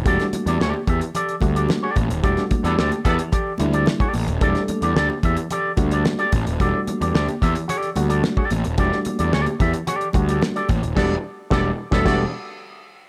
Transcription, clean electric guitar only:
\new Staff \with { instrumentName = "Clean electric guitar" } { \time 4/4 \key e \minor \tempo 4 = 110 <g' a' d''>16 r8 <g' a' d''>16 <g' a' d''>16 r16 <g' a' e''>16 r16 <g' a' d''>16 r8 <g' a' d''>16 r16 <g' a' d''>16 r8 | <g' a' d''>16 r8 <g' a' d''>16 <g' a' d''>16 r16 <g' a' e''>16 r16 <g' a' d''>16 r8 <g' a' d''>16 r16 <g' a' d''>16 r8 | <g' a' d''>16 r8 <g' a' d''>16 <g' a' d''>16 r16 <g' a' e''>16 r16 <g' a' d''>16 r8 <g' a' d''>16 r16 <g' a' d''>16 r8 | <g' a' d''>16 r8 <g' a' d''>16 <g' a' d''>16 r16 <g' a' e''>16 r16 <g' a' d''>16 r8 <g' a' d''>16 r16 <g' a' d''>16 r8 |
<g' a' d''>16 r8 <g' a' d''>16 <g' a' d''>16 r16 <g' a' e''>16 r16 <g' a' d''>16 r8 <g' a' d''>16 r16 <g' a' d''>16 r8 | <g' a' d''>8 r8 <g' a' d''>8 r16 <g' a' e''>16 <g' a' d''>8 r4. | }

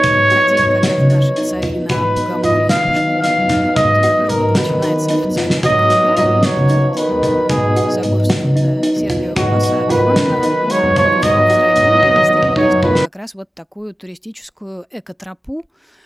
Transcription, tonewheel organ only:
\new Staff \with { instrumentName = "Tonewheel organ" } { \time 7/8 \key b \lydian \tempo 4 = 112 <fis b dis'>2.~ <fis b dis'>8 | <fis b dis'>2.~ <fis b dis'>8~ | <fis b dis'>2.~ <fis b dis'>8 | <fis b dis'>2.~ <fis b dis'>8~ |
<fis b dis'>2.~ <fis b dis'>8 | <fis b dis'>2.~ <fis b dis'>8~ | <fis b dis'>2.~ <fis b dis'>8 | }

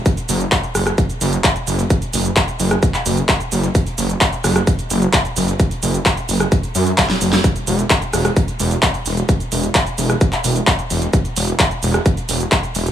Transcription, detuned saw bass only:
\new Staff \with { instrumentName = "Detuned saw bass" } { \clef bass \time 4/4 \key fis \dorian \tempo 4 = 130 r8 fis,,8 r8 fis,,8 r8 fis,,8 r8 fis,,8 | r8 fis,,8 r8 fis,,8 r8 fis,,8 r8 fis,,8 | r8 fis,,8 r8 fis,,8 r8 fis,,8 r8 fis,,8 | r8 fis,,8 r8 fis,,8 r8 fis,8 r8 fis,,8 |
r8 e,,8 r8 e,,8 r8 e,,8 r8 e,,8 | r8 e,,8 r8 e,,8 r8 e,,8 r8 e,,8 | r8 e,,8 r8 e,,8 r8 e,,8 r8 e,,8 | }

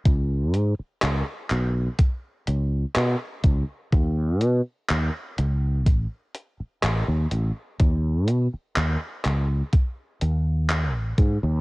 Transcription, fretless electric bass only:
\new Staff \with { instrumentName = "Fretless electric bass" } { \clef bass \time 4/4 \key a \lydian \tempo 4 = 62 cis,8 gis,16 r16 cis,16 r16 b,,16 r8. cis,16 r16 b,16 r16 cis,16 r16 | dis,8 b,16 r16 dis,16 r16 cis,8 a,,16 r8. a,,16 dis,16 a,,16 r16 | dis,8 b,16 r16 dis,16 r16 cis,16 r8. dis,8. a,,16 gis,16 dis,16 | }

